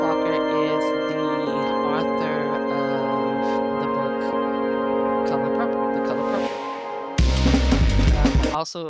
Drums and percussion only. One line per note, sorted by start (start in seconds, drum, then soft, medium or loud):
7.18 kick loud
7.18 ride medium
7.28 snare soft
7.36 ride medium
7.45 snare medium
7.54 snare loud
7.54 ride medium
7.63 snare medium
7.71 snare loud
7.71 ride medium
7.81 kick medium
7.89 ride medium
7.99 snare soft
8.07 kick loud
8.07 ride medium
8.25 snare loud
8.25 ride medium
8.35 kick medium
8.43 snare soft
8.43 ride medium